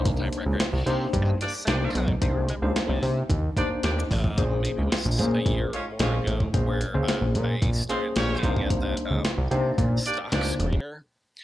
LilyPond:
<<
  \new Staff \with { instrumentName = "Horn section" } { \time 4/4 \key c \phrygian \tempo 4 = 111 r2 r8 <bes d' g' d''>16 r16 <bes d' g' d''>8 r8 | r2 r8 <bes d' g' d''>16 r16 <bes d' g' d''>8 r8 | r2 r8 <aes des' f' des''>16 r16 <aes des' f' des''>8 r8 | r2 r8 <aes c' f' c''>16 r16 <bes des' g' des''>8. r16 |
r2 r8 <bes d' g' d''>16 r16 <bes d' g' d''>8 r8 | }
  \new Staff \with { instrumentName = "Tine electric piano" } { \time 4/4 \key c \phrygian <bes d' ees' c''>4 r8 <bes d' ees' c''>4 r8 <bes d' ees' c''>8 r8 | <bes d' ees' c''>8 r16 <bes d' ees' c''>4 r8. <bes d' ees' c''>4 r8 | <bes des' aes' c''>4 r8 <bes des' aes' c''>4 r8 <bes des' aes' c''>8 r8 | <bes des' aes' c''>8 r16 <bes des' aes' c''>4 r8. <bes des' aes' c''>4 <bes d' ees' c''>8~ |
<bes d' ees' c''>4 r8 <bes d' ees' c''>4 r8 <bes d' ees' c''>8 r8 | }
  \new Staff \with { instrumentName = "Analog synth bass" } { \clef bass \time 4/4 \key c \phrygian c,8. des,16 r16 c,16 c8 g,8 r8 c,8 ces,8 | c,8. des,16 r16 c,16 c8 ees,8 r8 ees,8 a,,8 | bes,,8. des,16 r16 bes,,16 bes,8 bes,,8 r8 bes,,8 a,,8 | bes,,8. des,16 r16 bes,,16 bes,8 bes,,8 r8 bes,,8 c,8~ |
c,8. des,16 r16 c,16 c8 bes,8 r8 des,8 e,,8 | }
  \new DrumStaff \with { instrumentName = "Drums" } \drummode { \time 4/4 <hh bd>8 hh8 <hh sn>8 hh8 <hh bd>8 hh8 <hh sn>8 hh16 bd16 | <hh bd>8 hh8 <hh sn>8 hho8 <hh bd>8 <hh bd>8 <hh sn>8 <hho bd>16 bd16 | <hh bd>8 hh8 <hh sn>8 hh8 <hh bd>8 hh8 <hh sn>8 hh16 bd16 | <hh bd>8 hh8 <hh sn>8 hh8 <hh bd>8 hh8 <hh sn>8 <hh bd>16 bd16 |
<hh bd>8 hh8 <hh sn>8 hh8 <hh bd>8 hh8 <hh sn>8 hh16 bd16 | }
>>